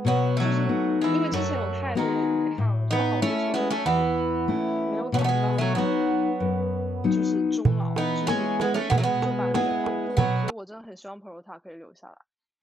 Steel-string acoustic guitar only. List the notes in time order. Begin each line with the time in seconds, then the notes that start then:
0.05 B2
0.69 B3 D#4 F#4
1.32 F#2
1.95 B3 D#4 F#4
2.58 A2
3.22 A3 C#4 E4
3.85 E2
4.48 A3 C#4 E4
5.12 B2
5.76 F#3 B3 D#4
6.40 F#2
7.04 F#3 B3 D#4
7.67 E3
8.29 B3 E4 G#4
8.93 B2
9.55 B3 E4 G#4
10.18 B2